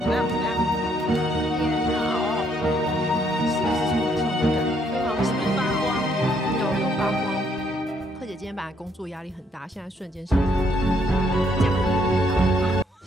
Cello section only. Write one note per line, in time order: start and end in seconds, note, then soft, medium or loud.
0.06 0.14 D#2 medium
0.31 0.39 D#2 soft
0.57 0.65 D#2 soft
0.83 0.91 D#2 soft
1.09 1.17 D#2 medium
1.34 1.42 D#2 soft
1.60 1.68 D#2 soft
1.86 1.94 D#2 medium
2.63 2.71 D#2 medium
2.89 2.97 D#2 soft
3.14 3.22 D#2 soft
3.40 3.48 D#2 soft
3.65 3.73 D#2 medium
3.91 3.99 D#2 soft
4.17 4.25 D#2 soft
4.42 4.50 D#2 medium
5.19 5.27 C2 medium
5.44 5.52 C2 soft
5.70 5.78 C2 soft
5.96 6.04 C2 soft
6.21 6.29 C2 medium
6.47 6.55 C2 soft
6.72 6.80 C2 soft
6.99 7.07 C2 medium
10.31 10.39 F#2 medium
10.83 10.91 F#2 soft
11.08 11.16 F#2 medium
11.34 11.42 F#2 soft
11.60 11.68 F#2 medium
11.85 11.93 F#2 soft
12.11 12.19 F#2 soft
12.37 12.45 F#2 medium
12.62 12.70 F#2 soft